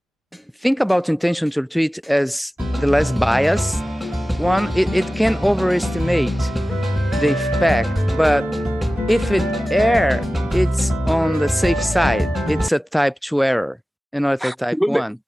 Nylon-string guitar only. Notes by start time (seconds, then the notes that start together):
2.60 C3 G3 B3 E4
2.87 G3 B3 E4
3.16 G2
3.31 G3 B3 E4
3.57 C4 F4 A4
3.74 D3
4.00 C4 F4 A4
4.30 A2
4.45 C4 F4 A4
4.86 D3 G3 B3 F4
5.13 G3 B3 F4
5.43 D3
5.58 G3 B3 F4
5.83 G3 B3 E4
5.99 C3
6.27 G3 B3 E4
6.55 G2
6.70 G3 B3 E4
7.12 C3 G3 B3 E4
7.53 G3 B3 E4
7.70 G2
7.84 G3 B3 E4
8.27 D3 A3 C4 F4
8.53 A3 C4 F4
8.83 A2
8.97 A3 C4 F4
9.39 D3 G3 B3 F4
9.80 G3 B3 F4
9.96 D3
10.10 G3 B3 F4
10.52 C3 G3 B3 E4
10.79 G3 B3 E4
11.08 G2
11.24 G3 B3 E4
11.65 A2 G3 C4 E4
12.04 G3 C4 E4
12.20 E3
12.35 G3 C4 E4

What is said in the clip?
think about intention to treat as the less biased one. It, it can overestimate the effect, but if it err, it's on the safe side. It's a type two error and not a type one.